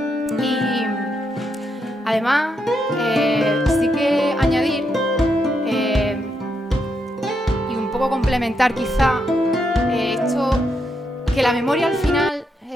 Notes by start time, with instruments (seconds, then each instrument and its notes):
Already playing: steel-string acoustic guitar F2 A3 D4
0.31 steel-string acoustic guitar A3
0.38 steel-string acoustic guitar C4
0.61 steel-string acoustic guitar F3 G#3
1.36 steel-string acoustic guitar F3 G#3
1.82 steel-string acoustic guitar G#3
2.12 steel-string acoustic guitar F3
2.58 steel-string acoustic guitar G#4
2.67 steel-string acoustic guitar C5
2.89 steel-string acoustic guitar D#3 F4
3.16 steel-string acoustic guitar D4
3.34 steel-string acoustic guitar D3
3.41 steel-string acoustic guitar C5
3.65 steel-string acoustic guitar C3 E4, kick
3.93 steel-string acoustic guitar D4
4.10 steel-string acoustic guitar G3
4.18 steel-string acoustic guitar C5
4.40 steel-string acoustic guitar C3 E4, kick
4.69 steel-string acoustic guitar D4
4.88 steel-string acoustic guitar G3
4.94 steel-string acoustic guitar C5
5.17 steel-string acoustic guitar C3 E4, kick
5.44 steel-string acoustic guitar D4
5.71 steel-string acoustic guitar C4
5.94 steel-string acoustic guitar C3, kick
6.40 steel-string acoustic guitar G3
6.70 steel-string acoustic guitar C3 C5, kick
7.18 steel-string acoustic guitar C5
7.23 steel-string acoustic guitar A4
7.47 steel-string acoustic guitar C3 G3, kick
7.93 steel-string acoustic guitar G3
8.22 steel-string acoustic guitar C3, kick
8.70 steel-string acoustic guitar G3
8.76 steel-string acoustic guitar C5
8.99 steel-string acoustic guitar C3 A4, kick
9.28 steel-string acoustic guitar E4
9.45 steel-string acoustic guitar G3
9.53 steel-string acoustic guitar F4
9.75 steel-string acoustic guitar G2 D3 B3, kick
10.21 steel-string acoustic guitar B3
10.52 steel-string acoustic guitar G2 B3, kick
11.26 steel-string acoustic guitar G2, kick
11.43 steel-string acoustic guitar A#4
11.68 steel-string acoustic guitar A#4
11.79 steel-string acoustic guitar G4
11.93 steel-string acoustic guitar F#4
12.03 steel-string acoustic guitar G2, kick
12.07 steel-string acoustic guitar F4
12.20 steel-string acoustic guitar G4